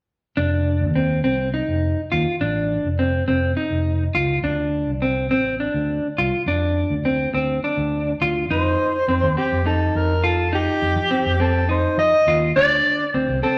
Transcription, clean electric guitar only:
0.37 0.84 D4 medium
0.96 1.19 C4 medium
1.24 1.47 C4 medium
1.54 2.00 D#4 medium
2.12 2.35 F4 medium
2.41 2.87 D4 medium
2.99 3.22 C4 medium
3.28 3.51 C4 medium
3.57 4.03 D#4 medium
4.15 4.38 F4 medium
4.44 4.90 D4 medium
5.02 5.25 C4 medium
5.31 5.54 C4 medium
5.60 6.06 D4 medium
6.18 6.42 F4 medium
6.48 6.94 D4 medium
7.05 7.28 C4 medium
7.35 7.58 C4 medium
7.64 8.10 D4 medium
8.22 8.45 F4 medium
8.51 8.97 D#4 medium
9.08 9.32 C4 medium
9.37 9.60 C4 medium
9.66 10.13 D#4 medium
10.24 10.47 F4 medium
10.53 10.99 D#4 medium
11.11 11.34 C4 medium
11.40 11.63 C4 medium
11.69 12.15 D#4 medium
12.28 12.51 F4 medium
12.56 13.03 D4 medium
13.14 13.38 C4 medium
13.43 13.57 C4 medium

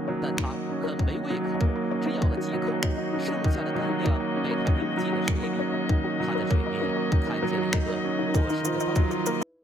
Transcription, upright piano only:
0.00 1.00 D#3 medium
0.00 0.08 F#3 medium
0.00 1.61 A#3 medium
0.00 0.70 C#4 medium
0.08 0.37 F#3 medium
0.70 0.99 C#4 medium
1.00 1.29 D#3 medium
1.30 1.60 F#3 medium
1.61 1.79 A#3 medium
1.92 2.21 C#4 medium
2.22 2.52 D#3 medium
2.53 2.82 F#3 medium
2.83 3.01 D#4 medium
3.14 3.32 C#4 medium
3.45 3.62 D#3 medium
3.75 4.04 F#3 medium
4.06 4.24 A#3 medium
4.36 4.66 C#4 medium
4.67 4.96 D#3 medium
4.97 5.27 F#3 medium
5.28 5.46 A#3 medium
5.59 5.88 C#4 medium
5.89 6.19 D#3 medium
6.20 6.49 F#3 medium
6.51 6.68 A#3 medium
6.81 7.11 C#4 medium
7.12 7.41 D#3 medium
7.42 7.72 F#3 medium
7.74 7.91 D#4 medium
8.04 8.22 C#4 medium
8.35 8.52 D#3 medium
8.66 8.95 F3 medium
8.96 9.13 F#3 medium
9.27 9.43 A#3 medium

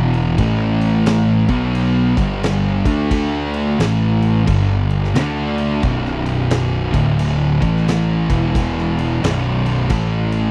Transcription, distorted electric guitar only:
0.00 0.37 E2 medium
0.00 0.38 B2 loud
0.00 0.38 E3 loud
0.38 1.47 A2 loud
0.38 1.48 E3 loud
0.38 1.48 A3 loud
1.49 2.16 B2 medium
1.49 2.16 F#3 medium
1.49 2.16 B3 medium
2.18 2.84 G2 medium
2.18 2.84 D3 medium
2.18 2.84 G3 loud
2.86 3.78 D3 medium
2.86 3.78 A3 medium
2.86 3.79 D4 loud
3.79 4.46 A2 medium
3.79 4.47 E3 medium
3.79 4.48 A3 loud
4.46 5.14 G2 medium
4.46 5.13 D3 loud
4.46 5.16 G3 loud
5.15 5.82 D3 medium
5.15 5.83 A3 loud
5.15 5.83 D4 loud
5.83 6.92 B1 loud
5.83 6.93 F#2 loud
5.83 6.93 B2 loud
6.93 7.60 D2 medium
6.93 7.61 A2 medium
6.93 7.61 D3 loud
7.62 8.28 A2 medium
7.62 8.29 E3 loud
7.62 8.29 A3 loud
8.30 9.22 E2 loud
8.30 9.22 B2 medium
8.30 9.23 E3 loud
9.23 9.88 B1 medium
9.23 9.89 F#2 loud
9.23 9.90 B2 loud
9.89 10.50 A2 medium
9.89 10.50 E3 medium
9.89 10.50 A3 loud

